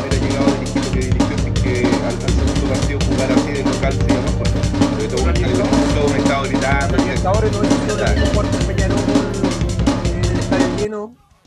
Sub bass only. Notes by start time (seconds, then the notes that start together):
0.11 D1
1.56 D1
2.28 D2
2.46 F1
2.56 D1
3.01 D1
4.46 D1
5.17 D2
5.36 D1
5.72 A1
5.91 D1
7.34 D1
8.07 D2
8.25 F1
8.34 D1
8.78 D1
10.23 D1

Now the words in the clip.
hubiera llegado a dirigir lo que dirigió si es que al, al segundo partido jugar así de local se iba para afuera. Porque todo, un estadio, todo un estado gritando. Libertadores no hubiese sido Exacto. lo mismo jugar con Peñarol en el estadio lleno